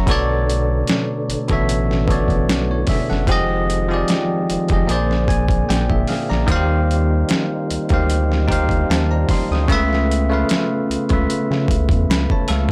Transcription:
Already playing: tine electric piano A#5
0.06 analog synth bass B1, tine electric piano B2 B3 A4 C#5, tonewheel organ D3 A3 B3 D4, kick, closed hi-hat
0.11 tine electric piano D5
0.50 closed hi-hat
0.87 snare, closed hi-hat
1.29 analog synth bass A1, closed hi-hat
1.48 analog synth bass A1, tine electric piano B2 B3 A4 C#5, kick, closed hi-hat
1.53 tine electric piano E5
1.69 closed hi-hat
1.91 snare
2.07 tine electric piano B2 B3 A4 C#5, kick, closed hi-hat
2.12 tine electric piano D5
2.28 kick, closed hi-hat
2.49 analog synth bass B1, snare, closed hi-hat
2.71 tine electric piano E4 C#5
2.87 tine electric piano G#4 E5, kick, snare, open hi-hat
3.10 analog synth bass F#1, tine electric piano A4 F#5, snare
3.27 analog synth bass F1, tonewheel organ D#3 G#3 C4 F4, tine electric piano F3 C4 G4 G#4, kick, closed hi-hat
3.32 tine electric piano D#5
3.70 closed hi-hat
3.89 tine electric piano F3 C4 G4 G#4
3.94 tine electric piano D5
4.08 snare, closed hi-hat
4.50 analog synth bass F1, closed hi-hat
4.68 analog synth bass F1, tine electric piano F3 C4 G4 G#4, kick, closed hi-hat
4.73 tine electric piano D#5
4.87 analog synth bass A#1, tine electric piano A#2 A#3 G#4 C5, tonewheel organ D3 A#3 G#4, closed hi-hat
4.91 tine electric piano D5
5.11 snare
5.28 tine electric piano G#5, kick, closed hi-hat
5.48 kick, closed hi-hat
5.69 analog synth bass A#1, tine electric piano F4 D5 G5, snare, closed hi-hat
5.90 tine electric piano G#4 E5, kick
6.08 tine electric piano G#4 F5, snare, open hi-hat
6.30 analog synth bass A#1, tine electric piano D5 A#5, snare
6.46 analog synth bass D#2, tine electric piano D#3 A#3 F#4 C5, tonewheel organ G3 D#4 F4, kick, closed hi-hat
6.52 tine electric piano F5
6.56 tine electric piano G4
6.91 closed hi-hat
7.29 snare, closed hi-hat
7.70 analog synth bass D2, closed hi-hat
7.89 analog synth bass D2, tine electric piano A#3 D#4 G4 C5, kick, closed hi-hat
7.94 tine electric piano F5
8.10 closed hi-hat
8.32 snare
8.48 tine electric piano A#3 D#4 G4 C5, kick
8.52 tine electric piano F5, closed hi-hat
8.69 kick, closed hi-hat
8.90 analog synth bass D#2, tine electric piano C5 A5, snare, closed hi-hat
9.11 tine electric piano D5 A#5
9.29 tine electric piano D#5 C6, kick, snare, open hi-hat
9.51 analog synth bass D2, tine electric piano G5 D#6, snare
9.68 analog synth bass C#2, tine electric piano C#3 A3 F4 B4, tonewheel organ C#3 A3 B3, kick, closed hi-hat
9.72 tine electric piano E5
9.93 snare
10.11 closed hi-hat
10.29 tine electric piano C#3 A3 F4 B4
10.34 tine electric piano F5
10.49 snare, closed hi-hat
10.90 analog synth bass C#2, closed hi-hat
11.09 analog synth bass C#2, tine electric piano C#3 A3 F4 B4, kick, closed hi-hat
11.13 tine electric piano E5
11.30 closed hi-hat
11.51 analog synth bass C#3, snare
11.68 analog synth bass C#2, kick, closed hi-hat
11.89 analog synth bass E2, kick, closed hi-hat
12.09 analog synth bass C#2, tine electric piano B5, snare, closed hi-hat
12.30 tine electric piano C#5 A5, kick
12.48 analog synth bass C#2, tine electric piano A3 A4 F5, snare, closed hi-hat

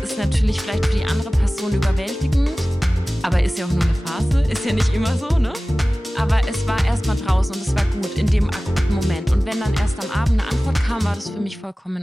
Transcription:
Already playing: soft synth lead C5
0.09 grand piano C4 D#4 G4 C5, open hi-hat, maracas
0.23 fingered electric bass D2, closed hi-hat, maracas
0.34 soft synth lead A4, kick, closed hi-hat, maracas
0.47 fingered electric bass F1, grand piano C4 D#4 G4 A4, closed hi-hat, maracas
0.59 clap, open hi-hat, maracas
0.72 fingered electric bass F1, grand piano C4 D#4 G4 A4, closed hi-hat, maracas
0.83 kick, clap, closed hi-hat, maracas
0.97 grand piano C4 D#4 G4 A4, closed hi-hat, maracas
1.08 fingered electric bass D#2, open hi-hat, maracas
1.22 closed hi-hat, maracas
1.33 fingered electric bass F1, grand piano C4 D#4 G4 A4, soft synth lead G4, kick, closed hi-hat, maracas
1.47 maracas
1.58 cross-stick, open hi-hat, maracas
1.71 fingered electric bass C2, grand piano C4 D#4 G4 A4, closed hi-hat, maracas
1.83 fingered electric bass F1, kick, clap, closed hi-hat, maracas
1.97 closed hi-hat, maracas
2.07 grand piano C4 D#4 G4 C5, soft synth lead A4, open hi-hat, maracas
2.21 fingered electric bass D2, closed hi-hat, maracas
2.32 kick, closed hi-hat, maracas
2.46 grand piano C4 D#4 G4 A4, cross-stick, open hi-hat, maracas
2.57 fingered electric bass F1, grand piano C4 D#4 G4 A4, cross-stick, open hi-hat, maracas
2.71 closed hi-hat, maracas
2.82 fingered electric bass F2, kick, clap, closed hi-hat, maracas
2.95 grand piano C4 D#4 G4 A4, closed hi-hat, maracas
3.07 fingered electric bass A1, soft synth lead D#4, open hi-hat, maracas
3.21 closed hi-hat, maracas
3.32 fingered electric bass G1, grand piano A#3 D4 F4 A4, soft synth lead F4, kick, closed hi-hat, maracas
3.46 maracas
3.56 open hi-hat, maracas
3.70 fingered electric bass D2, grand piano A#3 D4 F4 A4, closed hi-hat, maracas
3.81 fingered electric bass G1, soft synth lead F4, kick, clap, closed hi-hat, maracas
3.95 closed hi-hat, maracas
4.06 grand piano A#3 D4 F4 A#4, open hi-hat, maracas
4.20 fingered electric bass D2, closed hi-hat, maracas
4.31 soft synth lead A4, kick, closed hi-hat, maracas
4.44 fingered electric bass G1, grand piano A#3 D4 F4 A4, closed hi-hat, maracas
4.55 clap, open hi-hat, maracas
4.69 fingered electric bass G1, grand piano A#3 D4 F4 A4, closed hi-hat, maracas
4.81 soft synth lead A#4, kick, clap, closed hi-hat, maracas
4.94 grand piano A#3 D4 F4 A4, closed hi-hat, maracas
5.05 fingered electric bass F2, soft synth lead C5, open hi-hat, maracas
5.19 closed hi-hat, maracas
5.30 fingered electric bass G1, grand piano A#3 D4 F4 A4, soft synth lead F4, kick, closed hi-hat, maracas
5.44 maracas
5.55 cross-stick, open hi-hat, maracas
5.68 fingered electric bass D2, grand piano A#3 D4 F4 A4, closed hi-hat, maracas
5.80 fingered electric bass G1, soft synth lead A#4, kick, clap, closed hi-hat, maracas
5.93 closed hi-hat, maracas
6.04 grand piano A#3 D4 F4 A#4, open hi-hat, maracas
6.18 fingered electric bass D2, closed hi-hat, maracas
6.29 kick, closed hi-hat, maracas
6.42 grand piano A#3 D4 F4 A4, cross-stick, open hi-hat, maracas
6.54 fingered electric bass G1, cross-stick, open hi-hat, maracas
6.68 grand piano A#3 D4 F4 A4, closed hi-hat, maracas
6.79 fingered electric bass G2, kick, clap, closed hi-hat, maracas
6.92 grand piano A#3 D4 F4 A4, closed hi-hat, maracas
7.04 fingered electric bass C2, soft synth lead D#4, open hi-hat, maracas
7.17 closed hi-hat, maracas
7.28 fingered electric bass F1, grand piano C4 D#4 G4 A4, soft synth lead F4, kick, closed hi-hat, maracas
7.43 maracas
7.53 open hi-hat, maracas
7.67 fingered electric bass C2, grand piano C4 D#4 G4 A4, closed hi-hat, maracas
7.78 fingered electric bass F1, soft synth lead F4, kick, clap, closed hi-hat, maracas
7.92 closed hi-hat, maracas
8.03 grand piano C4 D#4 G4 C5, open hi-hat, maracas
8.16 fingered electric bass D2, closed hi-hat, maracas
8.27 soft synth lead F4, kick, closed hi-hat, maracas
8.40 fingered electric bass F1, grand piano C4 D#4 G4 A4, closed hi-hat, maracas
8.53 clap, open hi-hat, maracas
8.65 fingered electric bass F1, grand piano C4 D#4 G4 A4, closed hi-hat, maracas
8.77 kick, clap, closed hi-hat, maracas
8.91 grand piano C4 D#4 G4 A4, closed hi-hat, maracas
9.01 fingered electric bass D#2, open hi-hat, maracas
9.15 closed hi-hat, maracas
9.27 fingered electric bass F1, grand piano C4 D#4 G4 A4, kick, closed hi-hat, maracas
9.41 maracas
9.51 cross-stick, open hi-hat, maracas
9.65 fingered electric bass C2, grand piano C4 D#4 G4 A4, closed hi-hat, maracas
9.77 fingered electric bass F1, kick, clap, closed hi-hat, maracas
9.90 closed hi-hat, maracas
10.01 grand piano C4 D#4 G4 C5, open hi-hat, maracas
10.15 fingered electric bass D2, closed hi-hat, maracas
10.26 kick, closed hi-hat, maracas
10.39 grand piano C4 D#4 G4 A4, cross-stick, open hi-hat, maracas
10.51 fingered electric bass C2, grand piano C4 D#4 G4 A4, cross-stick, open hi-hat, maracas
10.63 fingered electric bass D#2, closed hi-hat, maracas
10.76 kick, clap, closed hi-hat, maracas
10.89 grand piano C4 D#4 G4 A4, closed hi-hat, maracas
11.00 fingered electric bass F2, open hi-hat, maracas
11.14 closed hi-hat, maracas
11.25 grand piano G2 A#3 D4 F4 A4, synth arpeggio sound F3, soft synth lead F4
11.39 synth arpeggio sound A#3
11.50 synth arpeggio sound F3

